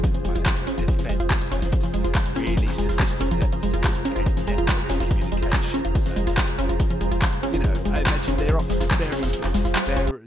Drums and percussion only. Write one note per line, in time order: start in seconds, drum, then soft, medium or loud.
0.04 kick loud
0.04 closed hi-hat medium
0.14 closed hi-hat medium
0.24 closed hi-hat medium
0.24 open hi-hat loud
0.35 closed hi-hat soft
0.35 closed hi-hat medium
0.45 kick loud
0.45 snare loud
0.45 clap loud
0.45 closed hi-hat medium
0.57 closed hi-hat medium
0.67 closed hi-hat medium
0.67 open hi-hat medium
0.78 closed hi-hat medium
0.88 kick loud
0.88 closed hi-hat medium
0.98 snare soft
0.98 closed hi-hat medium
1.09 closed hi-hat medium
1.09 open hi-hat loud
1.20 closed hi-hat medium
1.20 closed hi-hat soft
1.30 kick loud
1.30 snare loud
1.30 clap loud
1.30 closed hi-hat medium
1.41 closed hi-hat soft
1.41 closed hi-hat medium
1.51 closed hi-hat medium
1.51 open hi-hat loud
1.62 snare medium
1.62 closed hi-hat medium
1.72 kick loud
1.72 closed hi-hat medium
1.83 snare soft
1.83 closed hi-hat medium
1.94 closed hi-hat medium
1.94 open hi-hat loud
2.05 closed hi-hat medium
2.15 kick loud
2.15 snare loud
2.15 clap loud
2.15 closed hi-hat medium
2.15 open hi-hat medium
2.26 closed hi-hat medium
2.35 closed hi-hat medium
2.35 open hi-hat medium
2.47 closed hi-hat medium
2.57 kick loud
2.57 closed hi-hat medium
2.68 snare medium
2.68 clap soft
2.68 closed hi-hat medium
2.78 closed hi-hat medium
2.78 open hi-hat loud
2.89 snare medium
2.89 closed hi-hat soft
2.99 kick loud
2.99 snare loud
2.99 clap loud
2.99 closed hi-hat medium
3.10 snare soft
3.10 closed hi-hat medium
3.20 closed hi-hat medium
3.20 open hi-hat loud
3.31 closed hi-hat medium
3.42 kick loud
3.42 closed hi-hat medium
3.53 closed hi-hat soft
3.63 closed hi-hat medium
3.63 open hi-hat loud
3.74 closed hi-hat medium
3.74 closed hi-hat soft
3.84 kick loud
3.84 snare loud
3.84 clap loud
3.84 closed hi-hat medium
3.95 closed hi-hat medium
4.05 closed hi-hat medium
4.05 open hi-hat medium
4.16 closed hi-hat medium
4.26 kick loud
4.26 closed hi-hat medium
4.37 snare soft
4.37 closed hi-hat medium
4.47 closed hi-hat medium
4.47 open hi-hat loud
4.58 closed hi-hat soft
4.68 kick loud
4.68 snare loud
4.68 clap loud
4.68 closed hi-hat medium
4.79 closed hi-hat medium
4.79 closed hi-hat soft
4.89 snare loud
4.89 closed hi-hat medium
4.89 open hi-hat loud
5.00 snare medium
5.00 closed hi-hat medium
5.11 kick loud
5.11 closed hi-hat medium
5.21 snare soft
5.21 closed hi-hat medium
5.32 closed hi-hat medium
5.32 open hi-hat loud
5.43 closed hi-hat medium
5.53 kick loud
5.53 snare loud
5.53 clap loud
5.53 closed hi-hat medium
5.53 open hi-hat medium
5.64 closed hi-hat soft
5.74 closed hi-hat medium
5.74 open hi-hat medium
5.85 closed hi-hat soft
5.95 kick loud
5.95 closed hi-hat medium
6.06 snare medium
6.06 closed hi-hat soft
6.16 closed hi-hat medium
6.16 open hi-hat loud
6.27 snare medium
6.27 closed hi-hat medium
6.38 kick loud
6.38 snare loud
6.38 clap loud
6.38 closed hi-hat medium
6.48 snare soft
6.48 closed hi-hat medium
6.59 closed hi-hat medium
6.59 open hi-hat medium
6.69 closed hi-hat soft
6.80 kick loud
6.80 closed hi-hat medium
6.80 closed hi-hat loud
6.90 closed hi-hat medium
7.01 closed hi-hat medium
7.01 open hi-hat loud
7.12 closed hi-hat soft
7.12 closed hi-hat medium
7.22 kick loud
7.22 snare loud
7.22 clap loud
7.22 closed hi-hat medium
7.33 closed hi-hat soft
7.43 closed hi-hat medium
7.43 open hi-hat medium
7.54 closed hi-hat medium
7.64 kick loud
7.64 closed hi-hat medium
7.75 snare soft
7.75 closed hi-hat medium
7.85 closed hi-hat medium
7.85 open hi-hat loud
7.96 closed hi-hat soft
7.96 closed hi-hat medium
8.06 kick loud
8.06 snare loud
8.06 clap loud
8.06 closed hi-hat medium
8.06 closed hi-hat loud
8.17 closed hi-hat medium
8.17 closed hi-hat soft
8.28 closed hi-hat medium
8.28 open hi-hat loud
8.38 snare medium
8.38 closed hi-hat medium
8.48 kick loud
8.48 closed hi-hat medium
8.59 snare soft
8.59 closed hi-hat medium
8.70 snare loud
8.70 closed hi-hat medium
8.70 open hi-hat loud
8.80 snare loud
8.80 closed hi-hat medium
8.91 kick loud
8.91 snare loud
8.91 clap loud
8.91 closed hi-hat medium
9.02 snare loud
9.02 closed hi-hat medium
9.12 snare medium
9.12 closed hi-hat medium
9.12 open hi-hat medium
9.17 snare medium
9.17 closed hi-hat medium
9.23 snare medium
9.23 closed hi-hat medium
9.28 snare medium
9.28 closed hi-hat medium
9.33 closed hi-hat medium
9.44 snare medium
9.44 clap soft
9.44 closed hi-hat medium
9.54 snare loud
9.54 closed hi-hat medium
9.54 open hi-hat loud
9.65 snare medium
9.65 closed hi-hat medium
9.75 snare loud
9.75 clap loud
9.75 closed hi-hat medium
9.85 snare soft
9.85 closed hi-hat medium
9.97 closed hi-hat medium
9.97 open hi-hat loud
10.07 closed hi-hat medium